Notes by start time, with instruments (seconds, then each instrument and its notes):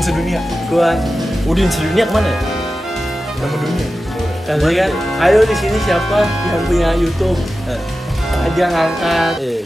Already playing: upright piano G#5
0.08 upright bass G1, upright piano F3 A#3 C#4 A#5, kick, ride
0.36 upright piano G#5, ride
0.49 upright bass A#1, upright piano G5, kick, snare, hi-hat pedal, ride
0.76 upright piano F#5, muted upright bass stroke
0.90 upright bass C2, upright piano E3 A#3 C#4 E5
1.04 snare
1.18 snare
1.32 upright bass G1, snare, hi-hat pedal
1.58 trombone section G#3 C4 F4, trumpet section D#4 G#4 C5 F5, kick, crash
1.73 upright bass F1, trombone section G#3 D#4 F4 C5, kick
1.99 muted upright bass stroke
2.14 upright bass F2, trombone section C3 D#3 G#3, trumpet section F4 C5 D#5 G#5, kick, hi-hat pedal, ride
2.39 upright piano F3 A#3 D#4 G#4, trombone section C4 D#4 G4, trumpet section F4 C5 D#5 G5, kick, crash
2.54 upright bass D#2
2.81 trombone section G#3 C4 F4, trumpet section D#4 G#4 C5 F5
2.96 upright bass C2, kick, hi-hat pedal, ride
3.22 trombone section G#3 C4 D#4, trumpet section C4 F4 G#4 D#5
3.37 upright bass C3, trombone section A#3 D#4 F#4 C5, trumpet section D#4 A#4 C5 F#5, kick, ride
3.63 upright piano F3 A#3 D#4 G#4, snare
3.78 upright bass A#2, kick, snare, hi-hat pedal, ride
4.05 upright piano A3 C4 D#4 F#4, trombone section D#4 F4 F#4 A4, kick
4.19 upright bass F2, kick, ride
4.46 ride
4.60 upright bass D#2, kick, hi-hat pedal, ride
4.87 trombone section G#3 C#4 F4, trumpet section C#4 G#4 C5 F5, kick, ride
5.01 upright bass C#2, trombone section G#3 A#3 C#4 A#4, kick, ride
5.42 upright bass C2, trombone section C#3 F3 G#3, kick, hi-hat pedal, ride
5.47 trumpet section F4 C5 C#5 G#5
5.62 trumpet section F5
5.68 trombone section G#3 C#4 G4, trumpet section F4 C5 C#5 G5, kick, crash
5.82 upright bass A#1
6.09 trombone section C#3 F3 G#3, upright piano F3 A#3 D#4 G#4
6.14 trumpet section F4 C5 C#5 G#5
6.24 upright bass G#1, kick, hi-hat pedal, ride
6.52 upright piano G#3 C#4 F#4 A#4, trombone section G#3 C#4 F4, trumpet section C#4 G#4 C5 F5
6.65 upright bass F#1, trombone section F#3 A#3 D#4, kick, ride
6.70 trumpet section C#4 F#4 A#4 D#5
7.06 upright bass F1, kick, hi-hat pedal, ride
7.33 upright piano A#3 D#4 G#4 C5, snare
7.47 upright bass G#1, kick, ride
7.74 trombone section G#3 D#4 F#4 C5, ride
7.88 upright bass C2, kick, hi-hat pedal, ride
8.15 trombone section G#3 D#4 F4, trumpet section C5 F5, kick, crash
8.19 trumpet section C#4 G#4
8.29 upright bass C#2, trombone section G#3 C#4 F4 C5
8.55 muted upright bass stroke
8.70 upright bass D#2, trombone section C3 F3 G#3, trumpet section F4 C5 C#5 G#5, kick, hi-hat pedal, ride
8.96 trombone section C3 G#3 G4, upright piano A#3 D#4 G#4 C5, trumpet section F4 C5 C#5 G5, muted upright bass stroke, snare, ride
9.11 upright bass F2, kick, ride